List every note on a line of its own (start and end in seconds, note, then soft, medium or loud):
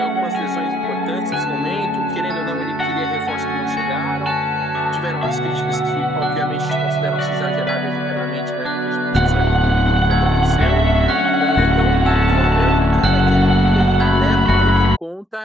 0.00 1.28 F#3 medium
0.00 0.82 A3 soft
0.00 5.21 A3 medium
0.00 0.33 C#4 soft
0.00 5.21 C#4 medium
0.00 2.79 F#4 soft
0.00 1.28 G#4 medium
0.00 1.30 B4 medium
0.00 0.35 F#5 medium
0.34 1.32 C#4 soft
0.34 1.05 G#5 medium
0.83 1.32 A3 soft
1.31 3.77 D2 soft
1.31 5.20 F#2 medium
1.31 9.11 D3 medium
1.31 9.11 F#4 medium
1.31 3.26 A4 medium
1.31 2.32 A5 medium
1.31 2.30 F#6 medium
2.30 4.74 A3 soft
2.30 2.80 G#5 medium
2.30 2.80 A6 medium
2.79 3.77 F#4 soft
2.79 3.28 F#5 medium
2.79 3.78 C#6 soft
3.26 4.26 C#4 soft
3.26 5.21 B4 medium
3.26 4.26 G#5 medium
3.77 6.69 F#4 medium
3.77 4.26 G#6 medium
4.26 5.25 C#4 soft
4.26 4.96 A5 medium
4.26 4.75 F#6 medium
4.75 5.24 A3 soft
4.75 5.73 D6 soft
5.23 7.69 B2 medium
5.23 9.11 F#3 medium
5.23 9.11 B3 medium
5.23 9.11 B4 medium
5.23 6.75 F#5 medium
5.73 6.22 E6 soft
6.22 8.64 D4 medium
6.22 7.20 F#6 medium
6.69 7.66 B4 soft
6.69 7.18 E5 medium
7.18 8.15 F#4 medium
7.18 8.62 D5 soft
7.67 9.14 B4 medium
7.67 8.66 G#6 medium
8.17 9.15 F#4 soft
8.65 9.14 D4 soft
8.65 9.14 F#6 medium
9.14 10.57 D1 medium
9.14 11.58 D2 medium
9.14 12.99 D3 medium
9.14 12.99 F#3 medium
9.14 14.97 A3 medium
9.14 12.99 C#4 medium
9.14 12.99 F#4 medium
9.14 9.24 F#5 medium
9.14 10.12 F#6 medium
9.25 9.32 F#5 medium
9.33 9.40 F#5 medium
9.41 9.47 F#5 medium
9.47 9.55 F#5 medium
9.55 9.63 F#5 medium
9.64 9.71 F#5 medium
9.72 9.78 F#5 medium
9.79 9.87 F#5 medium
9.87 9.95 F#5 medium
9.96 10.02 F#5 medium
10.02 10.10 F#5 medium
10.11 12.55 A3 medium
10.11 10.18 F#5 medium
10.11 11.09 G#6 medium
10.20 10.26 F#5 medium
10.26 10.34 F#5 medium
10.34 10.42 F#5 medium
10.42 10.50 F#5 medium
10.51 10.59 F#5 medium
10.59 11.07 D1 medium
10.59 11.57 F#4 medium
10.59 10.69 E5 medium
10.59 10.67 F#5 medium
10.69 10.77 E5 medium
10.78 10.86 E5 medium
10.87 10.95 E5 medium
10.95 11.01 E5 medium
11.02 11.10 E5 medium
11.08 12.05 C#4 medium
11.08 11.18 F#5 medium
11.08 12.06 F#6 medium
11.19 11.25 F#5 medium
11.26 11.33 F#5 medium
11.34 11.41 F#5 medium
11.41 11.48 F#5 medium
11.49 11.55 F#5 medium
11.56 12.99 D1 medium
11.56 14.48 F#4 medium
11.56 11.63 F#5 medium
11.63 11.71 F#5 medium
11.72 11.79 F#5 medium
11.80 11.86 F#5 medium
11.86 11.94 F#5 medium
11.95 12.01 F#5 medium
12.02 14.97 C#4 medium
12.02 12.07 F#5 medium
12.06 12.15 A5 medium
12.06 13.03 E6 medium
12.16 12.22 A5 medium
12.23 12.29 A5 medium
12.30 12.37 A5 medium
12.37 12.44 A5 medium
12.44 12.52 A5 medium
12.52 13.99 A3 medium
12.52 12.60 A5 medium
12.60 12.68 A5 medium
12.68 12.76 A5 medium
13.02 14.45 F#1 medium
13.02 14.97 F#2 medium
13.02 14.97 C#3 medium
13.02 14.97 F#3 medium
13.02 14.95 F#4 medium
13.02 13.13 F#5 medium
13.02 14.00 F#6 medium
13.14 13.20 F#5 medium
13.20 13.26 F#5 medium
13.27 13.34 F#5 medium
13.35 13.42 F#5 medium
13.42 13.50 F#5 medium
13.50 13.57 F#5 medium
13.57 13.65 F#5 medium
13.66 13.73 F#5 medium
13.74 13.80 F#5 medium
13.80 13.88 F#5 medium
13.88 13.95 F#5 medium
13.95 14.03 F#5 medium
13.99 14.97 A3 medium
13.99 14.08 B5 medium
13.99 14.49 G#6 medium
14.08 14.16 B5 medium
14.17 14.24 B5 medium
14.24 14.31 B5 medium
14.32 14.38 B5 medium
14.38 14.46 B5 medium
14.46 14.94 F#1 medium
14.46 14.97 F#4 medium
14.46 14.54 B5 medium
14.46 14.96 F#6 medium
14.54 14.62 B5 medium
14.62 14.69 B5 medium
14.69 14.76 B5 medium
14.77 14.84 B5 medium
14.86 14.92 B5 medium
14.92 14.97 B5 medium